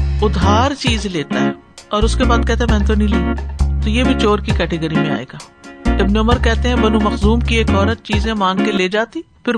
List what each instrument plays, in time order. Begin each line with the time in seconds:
Already playing: fingered electric bass C#2
0.19 closed hi-hat
0.41 fingered electric bass F2, clean electric guitar G#3 C#4 F4, closed hi-hat
0.65 closed hi-hat
0.86 kick, cross-stick, closed hi-hat
1.11 closed hi-hat
1.31 clean electric guitar G#3 C#4 F4, closed hi-hat
1.78 closed hi-hat
2.01 fingered electric bass A#1, closed hi-hat
2.22 fingered electric bass C2, clean electric guitar A#3 C#4 F4, closed hi-hat
2.47 closed hi-hat
2.69 fingered electric bass C#2, kick, cross-stick, closed hi-hat
2.92 closed hi-hat
3.12 clean electric guitar A#3 C#4 F4, closed hi-hat
3.36 muted clean electric guitar stroke, cross-stick, closed hi-hat
3.59 fingered electric bass C#2, closed hi-hat
3.82 closed hi-hat
4.04 clean electric guitar G#3 C#4 F4, closed hi-hat
4.28 closed hi-hat
4.49 kick, cross-stick, closed hi-hat
4.73 closed hi-hat
4.95 clean electric guitar G#3 C#4 F4, closed hi-hat
5.40 closed hi-hat
5.64 closed hi-hat
5.85 fingered electric bass A#1, clean electric guitar A#3 C#4 F4, closed hi-hat
6.09 closed hi-hat
6.31 fingered electric bass C#2, kick, cross-stick, closed hi-hat
6.55 closed hi-hat
6.76 clean electric guitar A#3 C#4 F4, closed hi-hat
7.00 clean electric guitar A#3 C#4 F4, cross-stick, closed hi-hat
7.22 fingered electric bass C#2, closed hi-hat
7.45 closed hi-hat
7.67 fingered electric bass F2, clean electric guitar G#3 C#4 F4, closed hi-hat
7.91 closed hi-hat
8.12 kick, cross-stick, closed hi-hat
8.36 closed hi-hat
8.57 clean electric guitar G#3 C#4 F4, closed hi-hat